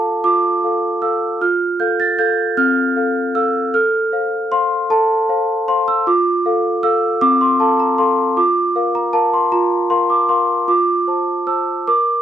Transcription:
Already playing: F4 A4 F5 A5 D6
0.24 F4 D6
0.64 A4 F5
1.02 A4 F5 E6
1.41 F4 F6
1.80 A4 F5 G6
2.00 A6
2.18 A4 F5 G6
2.57 C4 F6
2.96 A4 F5
3.35 A4 F5 E6
3.74 A4 F6
4.12 C5 F5
4.52 C5 F5 C6
4.90 A4 A5
5.29 C5 F5
5.68 C5 F5 C6
5.88 E6
6.07 F4 D6
6.46 A4 F5
6.83 A4 F5 E6
7.21 C4 D6
7.41 C6
7.60 A4 F5 A5
7.80 A#5
7.98 A4 F5 C6
8.37 F4 D6
8.76 A#4 F5
8.95 A#5
9.13 A#4 F5 A5
9.34 C6
9.52 F4 A#5
9.90 A#4 F5 C6
10.10 D6
10.29 A#4 F5 C6
10.68 F4 D6
11.07 C5 A5
11.47 C5 A5 E6
11.87 A#4 D6

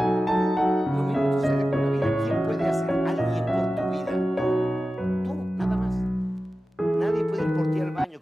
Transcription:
0.00 F#3 D#4 A4 G#5
0.27 F#3 D#4 A4 A5
0.57 F#3 D#4 A4 F#5
0.86 C#3
1.14 C#3 C#4 G#4 E5
1.43 C#3 C#4 G#4 D#5
1.73 C#3 C#4 G#4 C#5
2.02 A2 C#5
2.30 E3 C#4 F#4 D#5
2.59 E3 C#4 F#4 E5
2.89 E3 C#4 F#4 C#5
3.18 A#2 D#5
3.47 F#3 C#4 F#4 E5
3.77 F#3 C#4 F#4 D#5
4.07 F#3 C#4 F#4 C#5
4.37 B2 D#4 F#4 C#5
4.98 F#2 B4
5.59 B1
6.79 E3 E4 G#4
7.08 A4
7.38 D#3 B4
7.98 C#3 F#5

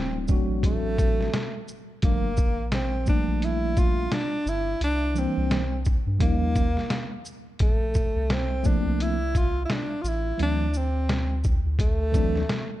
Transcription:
Already playing: D1 F#3 A3 C4 D4 E4
0.28 F#3 A3 C4 D4 F#4, kick, shaker
0.48 A1
0.63 A3, kick, closed hi-hat
0.98 kick, closed hi-hat, shaker
1.20 snare
1.34 snare, closed hi-hat
1.68 shaker
2.02 G1 F3 G3 A3 A#3 D4, kick, closed hi-hat
2.37 kick, shaker
2.58 A#1
2.72 C4, snare, closed hi-hat
3.05 F3 G3 A3 A#3 D4, kick, shaker
3.28 A#1
3.42 E4, closed hi-hat
3.77 F4, kick, closed hi-hat, shaker
4.12 D4, snare, closed hi-hat
4.46 G1 E4, shaker
4.81 C2 D4, closed hi-hat
5.14 E3 G3 A#3 C4 D4, shaker
5.19 C4
5.37 C2
5.51 snare, closed hi-hat
5.85 kick, shaker
6.07 G2
6.19 D#2 F3 G3 A#3 C#4 D#4, kick, closed hi-hat
6.55 kick, closed hi-hat, shaker
6.77 snare
6.90 snare, closed hi-hat
7.25 shaker
7.59 A#1 A3, kick, closed hi-hat
7.94 kick, shaker
8.16 C2
8.30 C4, snare, closed hi-hat
8.63 F3 A3 A#3 C4 D4, kick, shaker
8.86 C2
9.00 E4, closed hi-hat
9.35 F4, kick, closed hi-hat, shaker
9.66 E4
9.70 D4, snare, closed hi-hat
10.02 A1 F4, shaker
10.08 E4
10.38 D2 E3 F#3 A3 C4 D4, closed hi-hat
10.43 D4
10.74 C4, shaker
11.09 snare, closed hi-hat
11.44 kick, shaker
11.65 D2
11.79 A3, kick, closed hi-hat
12.12 E3 F#3 A3 C4 D4, kick, closed hi-hat, shaker
12.35 snare
12.49 snare, closed hi-hat

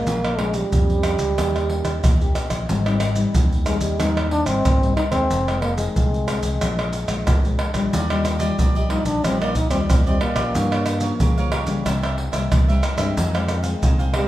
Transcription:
Already playing: F3 G#3 A#3 C#4
0.07 A#1 A#2, pandeiro, maracas, surdo
0.25 pandeiro, tamborim, maracas
0.39 F3 G#3 C#4, pandeiro, tamborim
0.54 G3, pandeiro, maracas
0.72 F2, pandeiro, maracas, surdo
0.90 F3 C#4, pandeiro, maracas
1.03 pandeiro, tamborim, maracas
1.19 C#2, pandeiro, maracas
1.38 D#2 D#3 A#3 C#4 G4, pandeiro, tamborim, maracas, surdo
1.56 pandeiro, tamborim, maracas
1.70 A#3 C#4 G4, pandeiro
1.84 D#2, pandeiro, tamborim, maracas
2.04 D#2, pandeiro, tamborim, maracas, surdo
2.21 A#3 C#4 G4, pandeiro, maracas
2.35 pandeiro, tamborim, maracas
2.50 A#1, pandeiro, tamborim, maracas
2.69 G#1 G#2 G3 C4 D#4, pandeiro, maracas, surdo
2.86 G3 C4 D#4, pandeiro, tamborim, maracas
3.00 pandeiro, tamborim, maracas
3.15 G3 C4 D#4, pandeiro, maracas
3.34 D#2 D#3, pandeiro, maracas, surdo
3.52 pandeiro, maracas
3.65 G3 G#3 C4 D#4, pandeiro, tamborim, maracas
3.81 D#2 G3, pandeiro, maracas
3.99 D#2 G#2 G3 C4 D#4, pandeiro, tamborim, maracas, surdo
4.17 pandeiro, tamborim, maracas
4.31 D4, pandeiro
4.45 G#1 G3 C4 D#4, pandeiro, tamborim, maracas
4.65 G#1 D#3, pandeiro, tamborim, maracas, surdo
4.82 G3 C4 D#4, pandeiro, maracas
4.97 D#4, pandeiro, tamborim
5.11 D#2 D#3 G#3 C4, pandeiro, tamborim, maracas
5.30 F1 F2, pandeiro, maracas, surdo
5.47 D#3 G#3 C4, pandeiro, tamborim, maracas
5.62 A#3, pandeiro, tamborim
5.77 D#3 G#3 C4, pandeiro, maracas
5.96 C2 C3, pandeiro, maracas, surdo
6.14 pandeiro, maracas
6.27 D#3 G#3 C4, pandeiro, tamborim, maracas
6.43 C2, pandeiro, maracas
6.61 A#1 A#2 F3 G#3 D4, pandeiro, tamborim, maracas, surdo
6.79 pandeiro, tamborim, maracas
6.93 pandeiro, maracas
7.08 A#1 F3 G#3 D4, pandeiro, tamborim, maracas
7.27 A#1 F2, pandeiro, tamborim, maracas, surdo
7.45 F3 G#3 D4, pandeiro, maracas
7.59 pandeiro, tamborim
7.74 A#1 G3 D4 F4, pandeiro, tamborim, maracas
7.93 D#2 D#3 D4 G4 D5 D#5, pandeiro, maracas, surdo
8.10 G3 D4 F4 G4 D5 D#5, pandeiro, tamborim, maracas
8.24 muted cavaquinho stroke, pandeiro, tamborim, maracas
8.39 G3 D4 F4 G4 D5 D#5, pandeiro, maracas
8.59 A#1 A#2 D4 G4 D5 D#5, pandeiro, maracas, surdo
8.75 G4 D5 D#5, pandeiro, maracas
8.90 G3 D4 D#4 F4 G4 D5 D#5, pandeiro, tamborim
9.05 A#1 D4, pandeiro, maracas
9.24 A#1 D#3 G3 C4 D4 F4 G4 D5 D#5, pandeiro, tamborim, maracas, surdo
9.41 A#3 G4 D5 D#5, pandeiro, tamborim, maracas
9.55 D#4, muted cavaquinho stroke, pandeiro, maracas, surdo
9.70 D#2 G3 C4 D4 F4 G4 D5 D#5, pandeiro, tamborim, maracas
9.90 D#2 A#2 C4, pandeiro, tamborim, maracas, surdo
9.97 A#3
10.04 G3 C4 D4 D5 D#5, pandeiro, maracas
10.08 F4 G4
10.20 A#3 D4 G4 D5 D#5, pandeiro, tamborim
10.36 A#1 F3 A#3 C#4 G4 D5 D#5, pandeiro, tamborim, maracas
10.54 G2 G4 A#4 C#5 F5, pandeiro, maracas, surdo
10.71 A#4 C#5 F5, pandeiro, tamborim, maracas
10.86 muted cavaquinho stroke, pandeiro, tamborim, maracas
11.01 F3 A#3 C#4 A#4 C#5 F5, pandeiro, maracas
11.20 G2 C#3 G4 A#4 C#5 F5, pandeiro, maracas, surdo
11.38 F3 A#3 C#4 A#4 C#5 F5, pandeiro, maracas
11.52 G4 A#4 C#5 F5, pandeiro, tamborim
11.67 C#3 G3 A#3 E4, pandeiro, maracas
11.85 C2 C3 E4 A#4 C5 E5, pandeiro, tamborim, maracas, surdo
12.03 A#4 C5 E5, pandeiro, tamborim, maracas
12.17 muted cavaquinho stroke, pandeiro
12.32 C2 G3 A#3 E4 A#4 C5 E5, pandeiro, tamborim, maracas
12.52 C2 G2, pandeiro, tamborim, maracas, surdo
12.68 G3 A#3 E4 A#4 C5 E5, pandeiro, maracas
12.83 E4 A#4 C5 E5, pandeiro, tamborim, maracas
12.98 G2 D#3 G#3 C4 A#4 C5 E5, pandeiro, tamborim, maracas
13.17 F2 D#4 G#4 C5 F5, pandeiro, maracas, surdo
13.34 D#3 G#3 C4 G#4 C5 F5, pandeiro, tamborim, maracas
13.48 muted cavaquinho stroke, pandeiro, tamborim, maracas
13.63 D#3 G#3 C4 G#4 C5 F5, pandeiro, maracas
13.82 C2 C3 D#4 G#4 C5 F5, pandeiro, maracas, surdo
13.99 G#4 C5 F5, pandeiro, maracas
14.14 D#3 G3 G#3 C4 D#4 G#4 C5 F5, pandeiro, tamborim

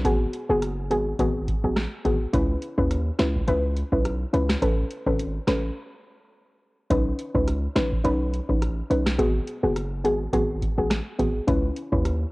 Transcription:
0.05 G#1 B3 F#4 G#4, kick, closed hi-hat
0.33 closed hi-hat
0.49 F#1 B3 F#4 G#4
0.62 cross-stick, closed hi-hat
0.90 G#1 B3 F#4 G#4, closed hi-hat
1.19 G#1 B3 F#4 G#4, kick, closed hi-hat
1.48 kick, closed hi-hat
1.64 A1 B3 F#4 G#4
1.76 cross-stick, snare, closed hi-hat
2.05 G#1 B3 F#4 G#4, kick, closed hi-hat
2.33 C#2 C#4 E4 B4, kick, closed hi-hat
2.62 closed hi-hat
2.78 D#2 C#4 E4 B4, kick
2.91 cross-stick, closed hi-hat
3.19 C#2 C#4 E4 B4, cross-stick, snare, closed hi-hat
3.35 kick
3.47 C#2 C#4 E4 B4, closed hi-hat
3.77 closed hi-hat
3.92 B1 C#4 E4 B4, kick
4.05 cross-stick, closed hi-hat
4.33 C#2 C#4 E4 B4, closed hi-hat
4.49 cross-stick, snare
4.62 A1 C#4 A4 B4, kick, closed hi-hat
4.91 closed hi-hat
5.06 G#1 C#4 A4 B4, kick
5.19 closed hi-hat
5.47 A1 C#4 A4 B4, cross-stick, snare, closed hi-hat
6.90 B1 C#4 D#4 B4, kick, closed hi-hat
7.19 closed hi-hat
7.35 C#2 C#4 D#4 B4, kick
7.48 cross-stick, closed hi-hat
7.76 A1 C#4 D#4 B4, cross-stick, snare, closed hi-hat
7.92 kick
8.04 B1 C#4 D#4 B4, closed hi-hat
8.34 closed hi-hat
8.49 A1 C#4 D#4 B4, kick
8.62 cross-stick, closed hi-hat
8.90 B1 C#4 D#4 B4, closed hi-hat
9.06 cross-stick, snare
9.19 G#1 B3 F#4 G#4, kick, closed hi-hat
9.48 closed hi-hat
9.63 F#1 B3 F#4 G#4
9.76 cross-stick, closed hi-hat
10.04 G#1 B3 F#4 G#4, closed hi-hat
10.33 G#1 B3 F#4 G#4, kick, closed hi-hat
10.62 kick, closed hi-hat
10.78 A1 B3 F#4 G#4
10.90 cross-stick, snare, closed hi-hat
11.19 G#1 B3 F#4 G#4, kick, closed hi-hat
11.47 C#2 C#4 E4 B4, kick, closed hi-hat
11.76 closed hi-hat
11.92 D#2 C#4 E4 B4, kick
12.05 cross-stick, closed hi-hat

